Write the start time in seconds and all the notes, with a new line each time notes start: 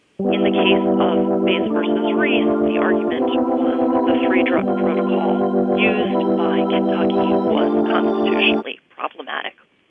0.19 G3
0.24 B3 G4
0.29 E4
1.65 A3
1.70 D4
1.75 F4
3.12 B3
3.17 C4
3.22 E4
4.58 G3
4.63 B3
4.68 F4
6.05 G3
6.10 B3
6.15 E4
7.50 A3
7.55 D4
7.60 F4